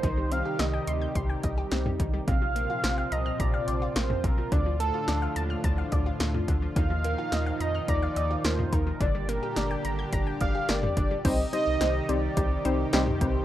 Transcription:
Already playing: D#3 D#4 C5
0.03 C2 C3 D#3 G3 G4, kick, closed hi-hat
0.18 G3
0.31 C4 F5, closed hi-hat
0.45 G4
0.59 C2 D#5, snare, closed hi-hat
0.73 G5
0.87 D2 C6, closed hi-hat
1.02 G6
1.15 C2 C6, kick, closed hi-hat
1.30 G5
1.43 C2 D#5, kick, closed hi-hat
1.58 G4
1.71 C2 C4, snare, closed hi-hat
1.86 G3, mid tom
2.00 C2 D#3, kick, closed hi-hat
2.14 G3
2.27 A#1 A#2 C3 F3 C4 F4 F5, kick, closed hi-hat
2.42 F3
2.56 A#3, closed hi-hat
2.70 F4
2.84 A#1 C5, snare, closed hi-hat
2.98 F5
3.12 C2 D#5 A#5, closed hi-hat
3.26 F6
3.40 A#1 D5 A#5, kick, closed hi-hat
3.54 F5
3.68 A#1 C5, closed hi-hat
3.82 F4
3.96 A#1 A#3 C5, snare, closed hi-hat
4.10 F3, mid tom
4.24 A#1 C3 A#4, kick, closed hi-hat
4.38 F3
4.52 D2 A2 D3 F3 D4 D5, kick, closed hi-hat
4.66 F3
4.80 A3 A4, closed hi-hat
4.94 F4
5.08 D2 D5, snare, closed hi-hat
5.22 F5
5.36 D#2 A5, closed hi-hat
5.50 F6
5.64 D2 A5, kick, closed hi-hat
5.78 F5
5.92 D2 D5, kick, closed hi-hat
6.06 F4
6.20 D2 A3, snare, closed hi-hat
6.34 F3, mid tom
6.48 D2 D3, kick, closed hi-hat
6.62 F3
6.76 D#2 A#2 D#3 F3 D#4 F5, kick, closed hi-hat
6.90 F3
7.04 A#3, closed hi-hat
7.18 F4
7.32 D#2 D#5, snare, closed hi-hat
7.46 F5
7.60 F2 D#5 A#5, closed hi-hat
7.75 F6
7.88 D#2 D5 A#5, kick, closed hi-hat
8.03 F5
8.16 D#2 D#5, closed hi-hat
8.31 F4
8.44 D#2 A#3 C5, snare, closed hi-hat
8.59 F3, mid tom
8.73 D#2 D#3 A#4, kick, closed hi-hat
8.87 F3
9.00 G1 D3 G3 D4 G4 D5, kick, closed hi-hat
9.15 G3
9.28 A#3 A#4, closed hi-hat
9.43 G4
9.56 G1 D5, snare, closed hi-hat
9.71 G5
9.85 G#1 A#5, closed hi-hat
9.99 G6
10.13 G1 A#5, kick, closed hi-hat
10.27 G5
10.41 G1 D5 F5, kick, closed hi-hat
10.55 G4
10.69 G1 A#3 D5, snare, closed hi-hat
10.83 G3, mid tom
10.97 G1 D3, kick, closed hi-hat
11.11 G3
11.25 C2 C3 D#3 G3 C4 D#4 G4 C5 D#5, kick, closed hi-hat, crash
11.53 G3 C4 D#4 G4 C5 D#5, closed hi-hat
11.67 C2
11.81 C2 G3 C4 D#4 G4 C5, snare, closed hi-hat
12.09 C2 G3 C4 D#4 G4 C5 D5, closed hi-hat
12.37 C2 G3 C4 D#4 G4 C5, kick, closed hi-hat
12.65 C2 G3 C4 D#4 G4 C5, closed hi-hat
12.93 C2 G3 C4 D#4 G4 C5, snare, closed hi-hat
13.07 mid tom
13.21 C2 G3 C4 D#4 G4 C5, kick, closed hi-hat

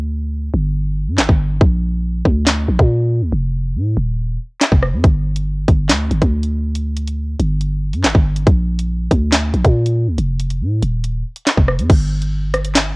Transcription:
Already playing: D2
0.54 G1
1.07 G2
1.18 G1, snare, clap
1.29 G1, kick
1.61 A#1, kick
2.25 D2, kick
2.47 snare, clap
2.68 A#1
2.79 A#2, kick
3.22 D2
3.33 F1
3.75 A2
3.97 D#1
4.61 snare, clap
4.72 F1, kick
4.83 cross-stick
4.93 F2
5.04 G1, kick, closed hi-hat
5.36 closed hi-hat
5.68 G1, kick, closed hi-hat
5.90 D2, snare, clap, closed hi-hat
6.11 G1, closed hi-hat
6.22 D2, kick, closed hi-hat
6.43 closed hi-hat
6.75 closed hi-hat
6.97 closed hi-hat
7.08 closed hi-hat
7.40 G1, closed hi-hat
7.61 closed hi-hat
7.93 G2, closed hi-hat
8.04 G1, snare, clap
8.15 G1, kick
8.36 closed hi-hat
8.47 A#1, kick, closed hi-hat
8.79 closed hi-hat
9.11 D2, kick, closed hi-hat
9.32 snare, clap, closed hi-hat
9.54 A#1, closed hi-hat
9.65 A#2, kick, closed hi-hat
9.86 closed hi-hat
10.07 D2
10.18 F1, closed hi-hat
10.40 closed hi-hat
10.50 closed hi-hat
10.61 A2
10.82 D#1, closed hi-hat
11.04 closed hi-hat
11.36 closed hi-hat
11.47 snare, clap
11.57 F1, kick
11.68 cross-stick
11.79 F2, closed hi-hat
11.90 G1, kick, closed hi-hat, crash
12.22 closed hi-hat
12.54 cross-stick, closed hi-hat
12.65 closed hi-hat
12.75 snare, clap

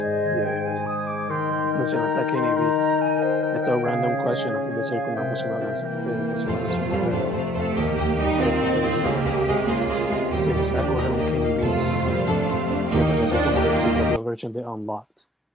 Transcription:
Already playing: D#3 G#3 D#4 G#4 C5 G#5
0.02 G#2 D#5
0.24 D#3
0.45 G#3 G5
0.65 D#4 G#5
0.86 C5 D#6
1.07 D#4 D6
1.29 D#3 D#4 A#4 G5 C6
1.50 G3 A#4 G5
1.71 D#4 A#4 G5
1.92 A#4 G5 A#5
2.14 G4 A#4 G5
2.35 A#4 G5 C6
2.56 D#3 A#4 G5 A#5
2.78 G3 A#4 G5
2.99 D#4 A#4 G5 G#5
3.19 A#4 C5 G5
3.41 G4 A#4 G5
3.61 A#4 G5
3.84 C#3 C#4 G#4 F5 G#5
4.04 C#4 G#4 G#5
4.27 G#3 G#4 D#5 G#5
4.48 F4 G#4 C#5 G#5
4.70 G#4 C#5 G#5
4.92 F4 G#4 F5 G#5
5.14 C3 C4 A#4 E5 G5
5.38 G3 A#4 G5
5.59 F3 C4 D4 A#4 G5
5.80 E3 A#3 G4 A#4
5.85 G5
6.03 A#4 G5
6.26 G4 A#4 G5
6.47 F2 C3 F3 A3 F4 A4 C5 F5
6.69 F2 F4 A4 C5 F5
6.91 F2 A#2 G3 A4 C5 F5
7.11 F2 C3 A3 D4 A4 C5 F5
7.33 F2 C4 A4 C5
7.37 F5
7.54 F2 F4 A4 C5 F5
7.76 D#2 D#3 A#3 G4 D#5 G5
7.98 D#2 G4 D#5 G5
8.19 D#2 G3 D#4 G4 D#5 G5
8.40 D#2 D#3 C4 F4 G4 D#5 G5
8.62 D#2 D#4 G4 D#5 G5
8.82 D#2 G3 F4 G4 D#5 G5
9.03 C#2 C#3 A#3 G4 G#4 D#5 F5
9.25 C#2 G#3 G#4 D#5 F5
9.45 C#2 C3 G#3 G#4 D#5 F5
9.66 C#2 C#3 A#3 F4 G#4 D#5 F5
9.89 C#2 G#4 D#5 F5
10.10 C#2 C3 G#3 G#4 D#5 F5
10.31 D#2 A#2 D#3 G3 G4 D#5 G5
10.54 D#2 G3 G4 D#5 G5
10.74 D#2 F3 D4 G4 D#5 G5
10.96 D#2 D#3 A#3 G4 D#5 A#5
11.19 D#2 G4 D#5 G5
11.40 D#2 G3 G4 D#5 F5
11.62 F2 C3 F3 A3 F4 A4 C5 F5
11.84 F2 F4
12.05 F2 A#2 G3 C4 A4
12.27 F2 C3 A3 D4 A4 F5
12.48 F2 C4 F4 A4
12.69 F2 C4 D4 F4
12.90 D#2 D#3 A#3 D#4 G4 D#5 G5
13.12 D#2 G3 D#4
13.31 D#2 F3 A#3 D4 D#5
13.53 D#2 D#3 A#3 G4
13.73 D#2 D#4 F4 D#5
13.94 D#2 G3 A#3 G4

